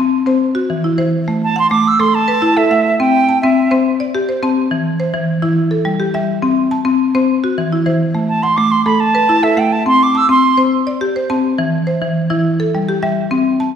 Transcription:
0.00 0.25 C4 medium
0.00 0.27 A5 medium
0.26 0.41 C4 medium
0.26 0.56 C5 medium
0.55 0.98 F#4 medium
0.70 0.97 E3 medium
0.84 1.27 E4 medium
0.98 1.27 E3 medium
0.98 1.42 C5 medium
1.28 1.56 A3 medium
1.44 1.56 A5 medium
1.56 1.99 F#5 medium
1.56 1.70 C6 medium
1.70 1.98 A3 medium
1.70 1.89 D6 medium
1.88 2.02 E6 medium
1.99 2.28 A3 medium
1.99 2.42 A4 medium
1.99 2.16 C6 medium
2.15 2.59 A5 medium
2.28 2.71 B4 medium
2.42 2.71 E4 medium
2.57 3.00 A4 medium
2.57 2.99 E5 medium
2.71 3.00 A3 medium
2.71 3.14 F#5 medium
2.99 3.28 C4 medium
2.99 3.39 G5 medium
3.29 3.71 A5 medium
3.42 3.70 C4 medium
3.42 3.72 E5 medium
3.71 4.00 C4 medium
3.71 4.14 C5 medium
4.00 4.43 D5 medium
4.15 4.43 G4 medium
4.29 4.71 C5 medium
4.43 4.71 C4 medium
4.43 4.86 A5 medium
4.71 5.00 E3 medium
5.00 5.43 C5 medium
5.14 5.41 E3 medium
5.42 5.57 E3 medium
5.42 5.71 E4 medium
5.71 6.14 A4 medium
5.85 6.13 G3 medium
6.00 6.43 G4 medium
6.14 6.43 G3 medium
6.14 6.57 E5 medium
6.42 6.71 C4 medium
6.71 7.14 A5 medium
6.85 7.13 C4 medium
7.15 7.29 C4 medium
7.15 7.43 C5 medium
7.44 7.86 F#4 medium
7.58 7.85 E3 medium
7.73 8.15 E4 medium
7.86 8.15 E3 medium
7.86 8.29 C5 medium
8.15 8.43 A3 medium
8.29 8.44 A5 medium
8.43 8.86 F#5 medium
8.43 8.58 C6 medium
8.57 8.85 A3 medium
8.57 8.73 D6 medium
8.71 8.85 C6 medium
8.85 9.15 A3 medium
8.85 9.29 A4 medium
8.85 9.02 B5 medium
9.00 9.45 A5 loud
9.15 9.58 B4 medium
9.29 9.58 E4 medium
9.43 9.86 A4 medium
9.43 9.60 E5 medium
9.57 9.86 A3 medium
9.57 10.01 F#5 medium
9.57 9.74 G5 medium
9.72 9.87 A5 medium
9.86 10.15 C4 medium
9.86 10.05 C6 loud
10.03 10.19 D6 medium
10.15 10.58 A5 medium
10.15 10.30 E6 loud
10.29 10.57 C4 medium
10.29 10.60 C6 medium
10.57 10.87 C4 medium
10.57 11.01 C5 medium
10.87 11.30 D5 medium
11.01 11.30 G4 medium
11.16 11.59 C5 medium
11.30 11.59 C4 medium
11.30 11.73 A5 medium
11.58 11.87 E3 medium
11.87 12.30 C5 medium
12.02 12.29 E3 medium
12.30 12.45 E3 medium
12.30 12.59 E4 medium
12.60 13.03 A4 medium
12.75 13.01 G3 medium
12.89 13.31 G4 medium
13.03 13.31 G3 medium
13.03 13.46 E5 medium
13.31 13.60 C4 medium
13.60 13.76 A5 medium

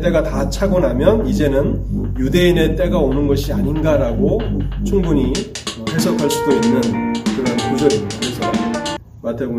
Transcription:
0.00 5.32 G1 medium
0.00 downlifter medium
0.13 tambourine soft
0.25 tambourine soft
0.45 tambourine soft
0.56 tambourine medium
0.77 tambourine soft
0.88 tambourine soft
1.08 tambourine soft
1.20 tambourine medium
1.40 tambourine soft
1.52 tambourine soft
1.72 tambourine soft
2.04 tambourine soft
2.16 tambourine soft
2.36 tambourine soft
2.68 tambourine soft
2.80 tambourine soft
2.99 tambourine soft
3.11 tambourine medium
3.32 tambourine soft
3.43 tambourine soft
3.64 tambourine soft
3.76 tambourine medium
3.96 tambourine soft
4.04 tambourine soft
4.08 tambourine soft
4.14 tambourine soft
4.18 tambourine soft
4.28 tambourine soft
4.40 tambourine medium
4.60 tambourine soft
4.71 tambourine soft
4.92 tambourine soft
5.03 tambourine medium
5.23 tambourine soft
5.35 closed hi-hat medium
5.35 tambourine soft
5.35 riser medium
5.55 closed hi-hat medium
5.55 tambourine soft
5.67 cross-stick soft
5.67 tambourine medium
5.87 cross-stick medium
5.87 tambourine soft
5.98 6.20 A#3 medium
5.98 6.20 D4 medium
5.98 6.20 F4 medium
5.98 6.20 A4 medium
5.98 snare loud
5.98 closed hi-hat medium
5.98 tambourine soft
6.19 6.83 A#4 medium
6.19 closed hi-hat medium
6.19 tambourine soft
6.30 tambourine medium
6.50 6.61 A#3 medium
6.50 6.61 D4 medium
6.50 6.60 F4 medium
6.50 6.61 A4 loud
6.50 tambourine soft
6.62 6.91 A#3 medium
6.62 6.91 D4 medium
6.62 6.91 F4 medium
6.62 6.91 A4 medium
6.62 closed hi-hat medium
6.62 tambourine soft
6.83 closed hi-hat soft
6.83 tambourine soft
6.93 7.15 A#3 medium
6.93 7.15 D4 medium
6.93 7.15 F4 medium
6.93 7.15 A#4 medium
7.15 tambourine soft
7.26 snare loud
7.26 closed hi-hat medium
7.26 tambourine soft
7.45 7.55 A#3 medium
7.45 7.55 D4 medium
7.45 7.55 F4 medium
7.45 7.55 A4 medium
7.45 closed hi-hat medium
7.45 tambourine soft
7.57 7.79 A#3 medium
7.57 7.79 D4 medium
7.57 7.79 F4 medium
7.57 7.71 G4 medium
7.57 7.79 A4 loud
7.57 tambourine medium
7.78 7.86 G4 medium
7.78 closed hi-hat soft
7.78 tambourine soft
7.90 closed hi-hat medium
7.90 tambourine soft
8.10 closed hi-hat medium
8.10 tambourine soft
8.22 cross-stick soft
8.22 tambourine medium
8.42 8.50 F4 medium
8.42 cross-stick medium
8.42 tambourine soft
8.53 8.75 A#3 medium
8.53 8.75 D4 medium
8.53 8.67 F4 medium
8.53 8.75 F4 medium
8.53 8.75 A4 medium
8.53 snare loud
8.53 closed hi-hat medium
8.53 tambourine soft
8.74 8.97 D4 loud
8.74 closed hi-hat medium
8.86 tambourine medium

